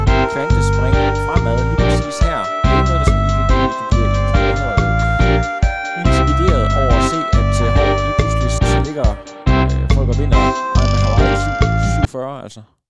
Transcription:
Already playing: G1
0.07 C4 E4 G4 A#4 C5, kick, closed hi-hat
0.30 closed hi-hat
0.50 G1, kick, closed hi-hat
0.73 closed hi-hat
0.93 D4 G4 A#4 D5, kick, closed hi-hat
1.15 closed hi-hat
1.36 A1, kick, cross-stick, closed hi-hat
1.58 closed hi-hat
1.78 A#1 D4 G4 A#4 D5, kick, closed hi-hat
2.02 closed hi-hat
2.21 E5, kick, closed hi-hat, cowbell
2.44 closed hi-hat
2.64 C2 C4 E4 G4 C5, kick, closed hi-hat
2.86 closed hi-hat
3.07 G1, kick, cross-stick, closed hi-hat
3.29 closed hi-hat
3.49 C4 E4 G4 C5, kick, closed hi-hat
3.72 closed hi-hat
3.91 G1 D5, kick, closed hi-hat
4.14 closed hi-hat
4.33 D4 G4 A#4 D5 F5, kick, closed hi-hat
4.56 closed hi-hat
4.77 A1, kick, cross-stick, closed hi-hat
4.99 closed hi-hat
5.19 A#1 D4 G4 A#4 D5, kick, closed hi-hat
5.43 closed hi-hat
5.62 G5, kick, closed hi-hat, cowbell
5.85 closed hi-hat
6.05 C2 C4 E4 G4 C5 E5, kick, closed hi-hat
6.27 closed hi-hat
6.48 G1, kick, cross-stick, closed hi-hat
6.70 closed hi-hat
6.90 C4 E4 G4 C5, kick, closed hi-hat
7.13 closed hi-hat
7.33 G1 D5, kick, closed hi-hat
7.55 closed hi-hat
7.75 D4 G4 A#4 D5, kick, closed hi-hat
7.98 closed hi-hat
8.19 A1, kick, cross-stick, closed hi-hat
8.41 closed hi-hat
8.61 A#1 D4 G4 A#4 D5, kick, closed hi-hat
8.85 closed hi-hat
9.04 kick, closed hi-hat, cowbell
9.27 closed hi-hat
9.46 C2 C4 E4 G4 C5, kick, closed hi-hat
9.69 closed hi-hat
9.90 G1, kick, cross-stick, closed hi-hat
10.12 closed hi-hat
10.32 C4 E4 G4 C5, kick, open hi-hat
10.55 closed hi-hat
10.75 G1 D5, kick, closed hi-hat, vibraslap
10.98 G2, closed hi-hat
11.17 D3 G3 A#3 D4 G4 A#4 D5 F5, kick, closed hi-hat
11.40 closed hi-hat
11.61 A1, kick, cross-stick, closed hi-hat
11.83 G2, closed hi-hat

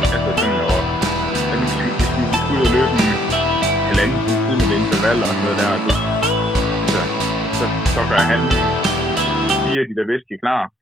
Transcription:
0.03 E1 E2 B2 E3 G3 B3 E4 B4 D5 G5 E6, kick, closed hi-hat
0.36 E2 E3 G3 B3 E4 B4, closed hi-hat
0.69 E1 E3 G3 B3 E4, kick, closed hi-hat
1.01 E1 E2 B2 E3 G3 B3 E4, snare, closed hi-hat
1.32 D2 E3 G3 B3 E4, closed hi-hat
1.63 G3 A4
1.67 closed hi-hat
1.98 E1 E2 B2 E3 G3 B3 E4, kick, closed hi-hat
2.30 E1 E3 G3 B3 E4 A4, closed hi-hat
2.62 E1 E3 G3 B3 E4 A4, kick, closed hi-hat
2.96 E2 B2 E3 G3 B3 E4 G4, snare, closed hi-hat
3.29 E1 E3 G3 B3 E4, closed hi-hat
3.61 G1 G3 E4, closed hi-hat
3.93 A1 A2 E3 A3 C#4 E4 C#5 A5 E6, kick, closed hi-hat
4.27 A2 A3 C#4 E4, closed hi-hat
4.58 A1 E3 A3 C#4 E4, kick, closed hi-hat
4.91 A1 A2 E3 A3 C#4 E4, snare, closed hi-hat
5.23 G2 E3 A3 C#4 E4, closed hi-hat
5.57 A3, closed hi-hat
5.88 A1 A2 E3 A3 C#4 E4 E5 G5, kick, closed hi-hat
6.22 A1 A3 C#4 E4 B4, closed hi-hat
6.55 A1 E3 A3 C#4 E4, kick, closed hi-hat
6.88 A2 E3 A3 C#4 E4, snare, closed hi-hat
7.20 A1 E3 A3 C#4 E4, closed hi-hat
7.49 A4
7.53 A1 A3, closed hi-hat
7.85 E1 E2 B2 E3 G3 B3 E4 B4 E6, kick, closed hi-hat
8.17 E2 E3 G3 B3 E4 A4, closed hi-hat
8.49 E1 E3 G3 B3 E4 A4, kick, closed hi-hat
8.82 E1 E2 B2 E3 G3 B3 E4 G4, snare, closed hi-hat
9.15 D2 E3 G3 B3 E4, closed hi-hat
9.49 G3 G4, closed hi-hat

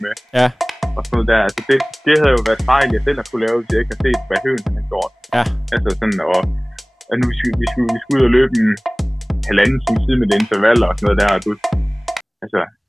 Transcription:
0.17 closed hi-hat
0.39 closed hi-hat
0.61 closed hi-hat, low woodblock
0.69 finger snap
0.83 kick, closed hi-hat, low woodblock
1.05 closed hi-hat
1.14 kick
1.49 closed hi-hat
1.58 finger snap
1.71 closed hi-hat
1.80 finger snap, low woodblock
1.94 closed hi-hat
2.16 closed hi-hat
2.24 kick
2.37 closed hi-hat
2.46 finger snap
2.59 kick, closed hi-hat
2.81 closed hi-hat, low woodblock
2.90 kick
3.26 closed hi-hat
3.48 closed hi-hat
3.70 kick, closed hi-hat
3.92 closed hi-hat
4.00 kick
4.14 closed hi-hat, low woodblock
4.36 closed hi-hat, low woodblock
4.58 closed hi-hat
4.66 kick
5.02 closed hi-hat
5.24 closed hi-hat
5.33 low woodblock
5.46 kick, closed hi-hat
5.68 closed hi-hat
5.77 kick
5.90 closed hi-hat
6.12 closed hi-hat
6.34 closed hi-hat, low woodblock
6.43 kick
6.79 closed hi-hat
7.01 closed hi-hat
7.23 kick, closed hi-hat
7.45 closed hi-hat
7.53 kick
7.67 closed hi-hat, low woodblock
7.89 closed hi-hat, low woodblock
8.11 closed hi-hat
8.20 kick
8.55 closed hi-hat
8.77 closed hi-hat
8.86 low woodblock
8.99 kick, closed hi-hat
9.21 closed hi-hat
9.30 kick
9.43 closed hi-hat
9.65 kick, closed hi-hat
9.87 closed hi-hat, low woodblock
9.96 kick
10.32 closed hi-hat, low woodblock
10.40 finger snap
10.54 closed hi-hat
10.76 kick, closed hi-hat
10.98 closed hi-hat
11.06 kick
11.20 closed hi-hat
11.29 finger snap
11.42 closed hi-hat
11.64 closed hi-hat, low woodblock
11.73 kick
12.08 closed hi-hat, low woodblock
12.17 finger snap

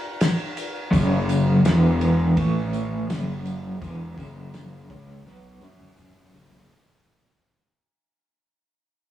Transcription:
0.21 snare, ride, tambourine
0.57 ride, tambourine
0.91 F#1 F#2 C#3 F#3, kick, ride, tambourine
1.29 ride, tambourine
1.65 E1 E2 B2 E3, snare, ride, tambourine
2.01 ride, tambourine
2.37 A1 A2 E3 A3, kick, ride, tambourine
2.73 ride, tambourine
3.08 F#1 F#2 C#3 F#3, snare, ride, tambourine
3.46 ride, tambourine
3.81 E1 E2 B2 E3, kick, ride, tambourine
4.17 F#1 F#2 C#3 F#3, kick, ride, tambourine
4.54 snare, ride, tambourine
4.90 C#2 C#3 G#3 C#4, kick, ride, tambourine
5.09 snare
5.25 B1 B2 F#3 B3, snare, tambourine
5.61 F#2 F#3 C#4 F#4, snare, tambourine
5.80 mid tom
5.98 mid tom, tambourine
6.33 F#1 F#2 C#3 F#3, floor tom, tambourine
6.53 floor tom

